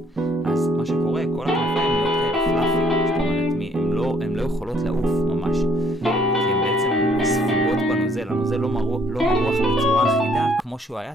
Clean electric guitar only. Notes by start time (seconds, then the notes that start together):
1.48 G#4 B4
1.76 G#4 B4
2.05 G#4 B4
2.33 E4 G4
2.62 E4 G4
2.90 E4 G4
3.19 D4
6.05 G4 B4
6.35 G4 B4
6.62 G4 B4
6.91 D#4 G4
7.19 D#4 G4
7.48 D#4 G4
7.77 D#4
9.20 F#4
9.35 A4
9.64 B4
9.77 C#5
10.05 E5
10.20 A5
10.33 G#5